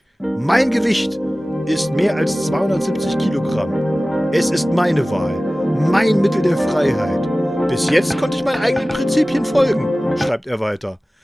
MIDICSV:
0, 0, Header, 1, 5, 480
1, 0, Start_track
1, 0, Tempo, 437956
1, 244, Time_signature, 4, 2, 24, 8
1, 11283, End_track
2, 0, Start_track
2, 0, Title_t, "Synth texture"
2, 0, Program_c, 0, 99
2, 248, Note_on_c, 0, 72, 73
2, 11283, Note_off_c, 0, 72, 0
2, 11283, End_track
3, 0, Start_track
3, 0, Title_t, "Tine electric piano"
3, 0, Program_c, 1, 4
3, 220, Note_on_c, 1, 55, 78
3, 235, Note_on_c, 1, 60, 69
3, 249, Note_on_c, 1, 63, 69
3, 263, Note_on_c, 1, 70, 91
3, 423, Control_c, 1, 64, 127
3, 575, Note_off_c, 1, 55, 0
3, 588, Note_on_c, 1, 55, 82
3, 590, Note_off_c, 1, 60, 0
3, 597, Note_off_c, 1, 63, 0
3, 604, Note_off_c, 1, 70, 0
3, 617, Note_on_c, 1, 60, 76
3, 647, Note_on_c, 1, 63, 77
3, 675, Note_on_c, 1, 70, 89
3, 2121, Note_off_c, 1, 55, 0
3, 2136, Note_off_c, 1, 60, 0
3, 2144, Note_on_c, 1, 55, 64
3, 2151, Note_off_c, 1, 63, 0
3, 2157, Note_on_c, 1, 60, 59
3, 2165, Note_off_c, 1, 70, 0
3, 2173, Note_on_c, 1, 63, 60
3, 2185, Note_on_c, 1, 69, 68
3, 2246, Note_off_c, 1, 55, 0
3, 2253, Note_off_c, 1, 60, 0
3, 2261, Note_off_c, 1, 63, 0
3, 2267, Note_off_c, 1, 69, 0
3, 2504, Note_on_c, 1, 55, 65
3, 2534, Note_on_c, 1, 60, 61
3, 2560, Note_on_c, 1, 63, 58
3, 2590, Note_on_c, 1, 70, 69
3, 3309, Note_off_c, 1, 55, 0
3, 3323, Note_on_c, 1, 55, 84
3, 3334, Note_off_c, 1, 60, 0
3, 3347, Note_off_c, 1, 63, 0
3, 3352, Note_on_c, 1, 60, 76
3, 3362, Note_off_c, 1, 70, 0
3, 3381, Note_on_c, 1, 63, 74
3, 3412, Note_on_c, 1, 72, 91
3, 4041, Note_off_c, 1, 55, 0
3, 4056, Note_off_c, 1, 60, 0
3, 4062, Note_on_c, 1, 55, 83
3, 4070, Note_off_c, 1, 63, 0
3, 4078, Note_on_c, 1, 60, 75
3, 4086, Note_off_c, 1, 72, 0
3, 4092, Note_on_c, 1, 63, 71
3, 4109, Note_on_c, 1, 70, 88
3, 4410, Note_off_c, 1, 55, 0
3, 4424, Note_on_c, 1, 55, 89
3, 4431, Note_off_c, 1, 60, 0
3, 4439, Note_off_c, 1, 63, 0
3, 4447, Note_off_c, 1, 70, 0
3, 4452, Note_on_c, 1, 60, 79
3, 4479, Note_on_c, 1, 63, 81
3, 4509, Note_on_c, 1, 70, 100
3, 5959, Note_off_c, 1, 55, 0
3, 5973, Note_off_c, 1, 60, 0
3, 5980, Note_on_c, 1, 55, 69
3, 5987, Note_off_c, 1, 63, 0
3, 5995, Note_on_c, 1, 60, 61
3, 6002, Note_off_c, 1, 70, 0
3, 6012, Note_on_c, 1, 63, 62
3, 6024, Note_on_c, 1, 69, 76
3, 6084, Note_off_c, 1, 55, 0
3, 6092, Note_off_c, 1, 60, 0
3, 6100, Note_off_c, 1, 63, 0
3, 6107, Note_off_c, 1, 69, 0
3, 6347, Note_on_c, 1, 55, 64
3, 6376, Note_on_c, 1, 60, 63
3, 6405, Note_on_c, 1, 63, 60
3, 6435, Note_on_c, 1, 70, 71
3, 7161, Note_off_c, 1, 55, 0
3, 7175, Note_off_c, 1, 60, 0
3, 7181, Note_on_c, 1, 55, 96
3, 7190, Note_off_c, 1, 63, 0
3, 7196, Note_on_c, 1, 60, 88
3, 7205, Note_off_c, 1, 70, 0
3, 7210, Note_on_c, 1, 63, 85
3, 7224, Note_on_c, 1, 74, 99
3, 7291, Note_off_c, 1, 55, 0
3, 7304, Note_on_c, 1, 55, 79
3, 7311, Note_off_c, 1, 60, 0
3, 7318, Note_off_c, 1, 63, 0
3, 7325, Note_off_c, 1, 74, 0
3, 7333, Note_on_c, 1, 60, 69
3, 7365, Note_on_c, 1, 63, 71
3, 7391, Note_on_c, 1, 70, 86
3, 7879, Note_off_c, 1, 55, 0
3, 7894, Note_off_c, 1, 60, 0
3, 7900, Note_on_c, 1, 53, 82
3, 7910, Note_off_c, 1, 63, 0
3, 7914, Note_on_c, 1, 60, 73
3, 7923, Note_off_c, 1, 70, 0
3, 7929, Note_on_c, 1, 62, 71
3, 7938, Control_c, 1, 64, 0
3, 7946, Note_on_c, 1, 69, 94
3, 8150, Control_c, 1, 64, 127
3, 8251, Note_off_c, 1, 53, 0
3, 8264, Note_on_c, 1, 53, 86
3, 8270, Note_off_c, 1, 60, 0
3, 8277, Note_off_c, 1, 62, 0
3, 8286, Note_off_c, 1, 69, 0
3, 8292, Note_on_c, 1, 60, 79
3, 8321, Note_on_c, 1, 62, 78
3, 8353, Note_on_c, 1, 69, 93
3, 9799, Note_off_c, 1, 53, 0
3, 9813, Note_off_c, 1, 60, 0
3, 9822, Note_on_c, 1, 53, 65
3, 9828, Note_off_c, 1, 62, 0
3, 9836, Note_on_c, 1, 60, 61
3, 9844, Note_off_c, 1, 69, 0
3, 9852, Note_on_c, 1, 62, 61
3, 9864, Note_on_c, 1, 67, 76
3, 9926, Note_off_c, 1, 53, 0
3, 9933, Note_off_c, 1, 60, 0
3, 9940, Note_off_c, 1, 62, 0
3, 9947, Note_off_c, 1, 67, 0
3, 10183, Note_on_c, 1, 53, 66
3, 10212, Note_on_c, 1, 60, 60
3, 10243, Note_on_c, 1, 62, 60
3, 10270, Note_on_c, 1, 69, 70
3, 10980, Note_off_c, 1, 53, 0
3, 10994, Note_on_c, 1, 53, 86
3, 11011, Note_off_c, 1, 60, 0
3, 11024, Note_on_c, 1, 60, 77
3, 11029, Note_off_c, 1, 62, 0
3, 11042, Note_off_c, 1, 69, 0
3, 11055, Note_on_c, 1, 62, 76
3, 11083, Note_on_c, 1, 72, 95
3, 11283, Note_off_c, 1, 53, 0
3, 11283, Note_off_c, 1, 60, 0
3, 11283, Note_off_c, 1, 62, 0
3, 11283, Note_off_c, 1, 72, 0
3, 11283, End_track
4, 0, Start_track
4, 0, Title_t, "Ambient pad"
4, 0, Program_c, 2, 92
4, 239, Note_on_c, 2, 58, 71
4, 240, Note_on_c, 2, 51, 76
4, 241, Note_on_c, 2, 67, 68
4, 241, Note_on_c, 2, 72, 83
4, 4045, Note_off_c, 2, 67, 0
4, 4085, Note_on_c, 2, 65, 70
4, 7878, Note_off_c, 2, 58, 0
4, 7879, Note_off_c, 2, 51, 0
4, 7923, Note_on_c, 2, 50, 77
4, 7924, Note_on_c, 2, 57, 69
4, 11283, Note_off_c, 2, 50, 0
4, 11283, Note_off_c, 2, 57, 0
4, 11283, Note_off_c, 2, 65, 0
4, 11283, Note_off_c, 2, 72, 0
4, 11283, End_track
5, 0, Start_track
5, 0, Title_t, "Drums"
5, 8643, Note_on_c, 9, 26, 98
5, 8753, Note_off_c, 9, 26, 0
5, 8884, Note_on_c, 9, 37, 58
5, 8993, Note_off_c, 9, 37, 0
5, 9362, Note_on_c, 9, 26, 93
5, 9471, Note_off_c, 9, 26, 0
5, 9604, Note_on_c, 9, 37, 42
5, 9713, Note_off_c, 9, 37, 0
5, 9749, Note_on_c, 9, 37, 31
5, 9859, Note_off_c, 9, 37, 0
5, 11188, Note_on_c, 9, 37, 60
5, 11283, Note_off_c, 9, 37, 0
5, 11283, End_track
0, 0, End_of_file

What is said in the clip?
Mein Gewicht ist mehr als 270 Kilogramm. Es ist meine Wahl, mein Mittel der Freiheit. Bis jetzt konnte ich meinen eigenen Prinzipien folgen, schreibt er weiter.